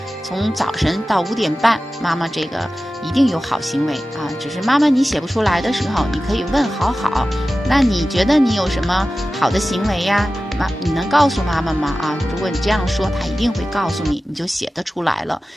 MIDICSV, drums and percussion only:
0, 0, Header, 1, 2, 480
1, 0, Start_track
1, 0, Key_signature, -2, "major"
1, 0, Tempo, 674157
1, 47, Time_signature, 4, 2, 24, 8
1, 10066, End_track
2, 0, Start_track
2, 0, Title_t, "Drums"
2, 51, Note_on_c, 9, 82, 47
2, 122, Note_off_c, 9, 82, 0
2, 170, Note_on_c, 9, 82, 29
2, 241, Note_off_c, 9, 82, 0
2, 286, Note_on_c, 9, 45, 64
2, 357, Note_off_c, 9, 45, 0
2, 411, Note_on_c, 9, 82, 60
2, 483, Note_off_c, 9, 82, 0
2, 527, Note_on_c, 9, 26, 65
2, 531, Note_on_c, 9, 82, 49
2, 598, Note_off_c, 9, 26, 0
2, 602, Note_off_c, 9, 82, 0
2, 652, Note_on_c, 9, 82, 29
2, 723, Note_off_c, 9, 82, 0
2, 892, Note_on_c, 9, 82, 56
2, 964, Note_off_c, 9, 82, 0
2, 1013, Note_on_c, 9, 82, 51
2, 1084, Note_off_c, 9, 82, 0
2, 1131, Note_on_c, 9, 82, 29
2, 1203, Note_off_c, 9, 82, 0
2, 1371, Note_on_c, 9, 82, 53
2, 1442, Note_off_c, 9, 82, 0
2, 1491, Note_on_c, 9, 82, 47
2, 1562, Note_off_c, 9, 82, 0
2, 1611, Note_on_c, 9, 82, 27
2, 1682, Note_off_c, 9, 82, 0
2, 1727, Note_on_c, 9, 26, 66
2, 1798, Note_off_c, 9, 26, 0
2, 1847, Note_on_c, 9, 45, 63
2, 1851, Note_on_c, 9, 82, 66
2, 1919, Note_off_c, 9, 45, 0
2, 1923, Note_off_c, 9, 82, 0
2, 1972, Note_on_c, 9, 82, 49
2, 2043, Note_off_c, 9, 82, 0
2, 2092, Note_on_c, 9, 82, 31
2, 2163, Note_off_c, 9, 82, 0
2, 2207, Note_on_c, 9, 45, 63
2, 2279, Note_off_c, 9, 45, 0
2, 2332, Note_on_c, 9, 82, 58
2, 2404, Note_off_c, 9, 82, 0
2, 2448, Note_on_c, 9, 26, 66
2, 2453, Note_on_c, 9, 82, 49
2, 2520, Note_off_c, 9, 26, 0
2, 2524, Note_off_c, 9, 82, 0
2, 2572, Note_on_c, 9, 82, 31
2, 2644, Note_off_c, 9, 82, 0
2, 2811, Note_on_c, 9, 82, 58
2, 2883, Note_off_c, 9, 82, 0
2, 2933, Note_on_c, 9, 82, 51
2, 3004, Note_off_c, 9, 82, 0
2, 3052, Note_on_c, 9, 82, 30
2, 3123, Note_off_c, 9, 82, 0
2, 3292, Note_on_c, 9, 82, 55
2, 3363, Note_off_c, 9, 82, 0
2, 3412, Note_on_c, 9, 82, 51
2, 3483, Note_off_c, 9, 82, 0
2, 3533, Note_on_c, 9, 82, 27
2, 3604, Note_off_c, 9, 82, 0
2, 3649, Note_on_c, 9, 26, 64
2, 3720, Note_off_c, 9, 26, 0
2, 3769, Note_on_c, 9, 45, 68
2, 3773, Note_on_c, 9, 82, 63
2, 3840, Note_off_c, 9, 45, 0
2, 3845, Note_off_c, 9, 82, 0
2, 3888, Note_on_c, 9, 36, 97
2, 3888, Note_on_c, 9, 42, 47
2, 3888, Note_on_c, 9, 49, 105
2, 3892, Note_on_c, 9, 82, 42
2, 3959, Note_off_c, 9, 42, 0
2, 3959, Note_off_c, 9, 49, 0
2, 3960, Note_off_c, 9, 36, 0
2, 3963, Note_off_c, 9, 82, 0
2, 4013, Note_on_c, 9, 82, 23
2, 4084, Note_off_c, 9, 82, 0
2, 4128, Note_on_c, 9, 45, 76
2, 4132, Note_on_c, 9, 82, 70
2, 4199, Note_off_c, 9, 45, 0
2, 4203, Note_off_c, 9, 82, 0
2, 4249, Note_on_c, 9, 42, 59
2, 4253, Note_on_c, 9, 82, 34
2, 4320, Note_off_c, 9, 42, 0
2, 4324, Note_off_c, 9, 82, 0
2, 4368, Note_on_c, 9, 26, 88
2, 4368, Note_on_c, 9, 42, 46
2, 4369, Note_on_c, 9, 36, 108
2, 4372, Note_on_c, 9, 82, 46
2, 4439, Note_off_c, 9, 26, 0
2, 4439, Note_off_c, 9, 42, 0
2, 4440, Note_off_c, 9, 36, 0
2, 4443, Note_off_c, 9, 82, 0
2, 4494, Note_on_c, 9, 82, 22
2, 4565, Note_off_c, 9, 82, 0
2, 4674, Note_on_c, 9, 82, 74
2, 4729, Note_on_c, 9, 42, 55
2, 4733, Note_off_c, 9, 82, 0
2, 4733, Note_on_c, 9, 82, 34
2, 4800, Note_off_c, 9, 42, 0
2, 4804, Note_off_c, 9, 82, 0
2, 4849, Note_on_c, 9, 36, 106
2, 4850, Note_on_c, 9, 42, 49
2, 4854, Note_on_c, 9, 82, 45
2, 4920, Note_off_c, 9, 36, 0
2, 4921, Note_off_c, 9, 42, 0
2, 4925, Note_off_c, 9, 82, 0
2, 4974, Note_on_c, 9, 82, 23
2, 5045, Note_off_c, 9, 82, 0
2, 5094, Note_on_c, 9, 82, 72
2, 5165, Note_off_c, 9, 82, 0
2, 5210, Note_on_c, 9, 42, 53
2, 5214, Note_on_c, 9, 82, 32
2, 5281, Note_off_c, 9, 42, 0
2, 5285, Note_off_c, 9, 82, 0
2, 5328, Note_on_c, 9, 36, 110
2, 5329, Note_on_c, 9, 42, 47
2, 5333, Note_on_c, 9, 82, 44
2, 5400, Note_off_c, 9, 36, 0
2, 5400, Note_off_c, 9, 42, 0
2, 5404, Note_off_c, 9, 82, 0
2, 5448, Note_on_c, 9, 45, 70
2, 5452, Note_on_c, 9, 82, 20
2, 5519, Note_off_c, 9, 45, 0
2, 5523, Note_off_c, 9, 82, 0
2, 5568, Note_on_c, 9, 26, 85
2, 5572, Note_on_c, 9, 82, 75
2, 5639, Note_off_c, 9, 26, 0
2, 5643, Note_off_c, 9, 82, 0
2, 5688, Note_on_c, 9, 42, 55
2, 5693, Note_on_c, 9, 82, 33
2, 5760, Note_off_c, 9, 42, 0
2, 5764, Note_off_c, 9, 82, 0
2, 5808, Note_on_c, 9, 36, 111
2, 5808, Note_on_c, 9, 42, 46
2, 5812, Note_on_c, 9, 82, 44
2, 5879, Note_off_c, 9, 36, 0
2, 5879, Note_off_c, 9, 42, 0
2, 5883, Note_off_c, 9, 82, 0
2, 5932, Note_on_c, 9, 82, 23
2, 6003, Note_off_c, 9, 82, 0
2, 6047, Note_on_c, 9, 45, 71
2, 6051, Note_on_c, 9, 82, 80
2, 6118, Note_off_c, 9, 45, 0
2, 6122, Note_off_c, 9, 82, 0
2, 6169, Note_on_c, 9, 42, 55
2, 6173, Note_on_c, 9, 82, 33
2, 6240, Note_off_c, 9, 42, 0
2, 6244, Note_off_c, 9, 82, 0
2, 6288, Note_on_c, 9, 36, 103
2, 6289, Note_on_c, 9, 26, 84
2, 6289, Note_on_c, 9, 42, 45
2, 6293, Note_on_c, 9, 82, 49
2, 6360, Note_off_c, 9, 26, 0
2, 6360, Note_off_c, 9, 36, 0
2, 6360, Note_off_c, 9, 42, 0
2, 6364, Note_off_c, 9, 82, 0
2, 6414, Note_on_c, 9, 82, 25
2, 6485, Note_off_c, 9, 82, 0
2, 6533, Note_on_c, 9, 82, 73
2, 6604, Note_off_c, 9, 82, 0
2, 6650, Note_on_c, 9, 42, 51
2, 6654, Note_on_c, 9, 82, 35
2, 6721, Note_off_c, 9, 42, 0
2, 6725, Note_off_c, 9, 82, 0
2, 6768, Note_on_c, 9, 36, 109
2, 6768, Note_on_c, 9, 42, 46
2, 6772, Note_on_c, 9, 82, 45
2, 6839, Note_off_c, 9, 36, 0
2, 6839, Note_off_c, 9, 42, 0
2, 6843, Note_off_c, 9, 82, 0
2, 6892, Note_on_c, 9, 82, 23
2, 6963, Note_off_c, 9, 82, 0
2, 7008, Note_on_c, 9, 45, 75
2, 7012, Note_on_c, 9, 82, 81
2, 7079, Note_off_c, 9, 45, 0
2, 7083, Note_off_c, 9, 82, 0
2, 7127, Note_on_c, 9, 42, 54
2, 7131, Note_on_c, 9, 82, 30
2, 7198, Note_off_c, 9, 42, 0
2, 7202, Note_off_c, 9, 82, 0
2, 7247, Note_on_c, 9, 42, 47
2, 7248, Note_on_c, 9, 36, 110
2, 7252, Note_on_c, 9, 82, 47
2, 7319, Note_off_c, 9, 36, 0
2, 7319, Note_off_c, 9, 42, 0
2, 7323, Note_off_c, 9, 82, 0
2, 7488, Note_on_c, 9, 26, 81
2, 7559, Note_off_c, 9, 26, 0
2, 7608, Note_on_c, 9, 42, 57
2, 7679, Note_off_c, 9, 42, 0
2, 7728, Note_on_c, 9, 36, 106
2, 7728, Note_on_c, 9, 42, 47
2, 7732, Note_on_c, 9, 82, 48
2, 7799, Note_off_c, 9, 36, 0
2, 7799, Note_off_c, 9, 42, 0
2, 7803, Note_off_c, 9, 82, 0
2, 7852, Note_on_c, 9, 82, 23
2, 7923, Note_off_c, 9, 82, 0
2, 7969, Note_on_c, 9, 45, 70
2, 7973, Note_on_c, 9, 82, 77
2, 8040, Note_off_c, 9, 45, 0
2, 8044, Note_off_c, 9, 82, 0
2, 8087, Note_on_c, 9, 42, 53
2, 8091, Note_on_c, 9, 82, 37
2, 8158, Note_off_c, 9, 42, 0
2, 8162, Note_off_c, 9, 82, 0
2, 8208, Note_on_c, 9, 26, 81
2, 8208, Note_on_c, 9, 36, 116
2, 8208, Note_on_c, 9, 42, 47
2, 8212, Note_on_c, 9, 82, 46
2, 8279, Note_off_c, 9, 26, 0
2, 8279, Note_off_c, 9, 36, 0
2, 8279, Note_off_c, 9, 42, 0
2, 8284, Note_off_c, 9, 82, 0
2, 8331, Note_on_c, 9, 82, 24
2, 8402, Note_off_c, 9, 82, 0
2, 8450, Note_on_c, 9, 82, 80
2, 8521, Note_off_c, 9, 82, 0
2, 8565, Note_on_c, 9, 42, 49
2, 8569, Note_on_c, 9, 82, 34
2, 8636, Note_off_c, 9, 42, 0
2, 8640, Note_off_c, 9, 82, 0
2, 8686, Note_on_c, 9, 42, 46
2, 8688, Note_on_c, 9, 36, 118
2, 8690, Note_on_c, 9, 82, 47
2, 8758, Note_off_c, 9, 42, 0
2, 8759, Note_off_c, 9, 36, 0
2, 8762, Note_off_c, 9, 82, 0
2, 8811, Note_on_c, 9, 82, 25
2, 8882, Note_off_c, 9, 82, 0
2, 8931, Note_on_c, 9, 82, 81
2, 9002, Note_off_c, 9, 82, 0
2, 9048, Note_on_c, 9, 42, 49
2, 9052, Note_on_c, 9, 82, 33
2, 9119, Note_off_c, 9, 42, 0
2, 9123, Note_off_c, 9, 82, 0
2, 9166, Note_on_c, 9, 42, 44
2, 9167, Note_on_c, 9, 36, 113
2, 9170, Note_on_c, 9, 82, 49
2, 9237, Note_off_c, 9, 42, 0
2, 9238, Note_off_c, 9, 36, 0
2, 9241, Note_off_c, 9, 82, 0
2, 9285, Note_on_c, 9, 45, 74
2, 9289, Note_on_c, 9, 82, 21
2, 9356, Note_off_c, 9, 45, 0
2, 9360, Note_off_c, 9, 82, 0
2, 9405, Note_on_c, 9, 26, 81
2, 9410, Note_on_c, 9, 82, 82
2, 9477, Note_off_c, 9, 26, 0
2, 9481, Note_off_c, 9, 82, 0
2, 9527, Note_on_c, 9, 42, 60
2, 9531, Note_on_c, 9, 82, 37
2, 9598, Note_off_c, 9, 42, 0
2, 9602, Note_off_c, 9, 82, 0
2, 9646, Note_on_c, 9, 42, 43
2, 9647, Note_on_c, 9, 36, 102
2, 9650, Note_on_c, 9, 82, 44
2, 9717, Note_off_c, 9, 42, 0
2, 9718, Note_off_c, 9, 36, 0
2, 9722, Note_off_c, 9, 82, 0
2, 9770, Note_on_c, 9, 82, 23
2, 9841, Note_off_c, 9, 82, 0
2, 9884, Note_on_c, 9, 45, 75
2, 9889, Note_on_c, 9, 82, 78
2, 9956, Note_off_c, 9, 45, 0
2, 9960, Note_off_c, 9, 82, 0
2, 10006, Note_on_c, 9, 42, 58
2, 10010, Note_on_c, 9, 82, 36
2, 10066, Note_off_c, 9, 42, 0
2, 10066, Note_off_c, 9, 82, 0
2, 10066, End_track
0, 0, End_of_file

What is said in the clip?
从早晨到五点半。妈妈这个一定有好行为啊，只是妈妈你写不出来的时候，你可以问好好。那你觉得你有什么好的行为呀？妈，你能告诉妈妈吗？啊，如果你这样说，她一定会告诉你，你就写得出来了。